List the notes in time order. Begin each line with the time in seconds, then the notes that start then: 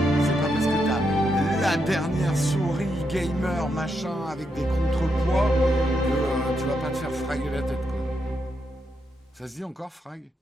Already playing: F1 D3 A3 D4 D5
0.44 A3 D4 A4 A5
0.98 G1 E3 G3 C4 G4 G5
1.53 G1 D3 E3 B3 E4 E5
1.80 D3 D4 D5
2.10 C2 D3 E3 C4 D4 D5
2.68 C3 E3 C4 C5
3.28 A3
3.89 G3
4.21 F3
4.52 C2 E3 C4 G4 C5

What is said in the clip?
Et c'est pas parce que t'as la dernière souris gamer, machin, avec des contrepoids, que euh, tu vas pas te faire fraguer la tête, quoi. Ça se dit encore, frag?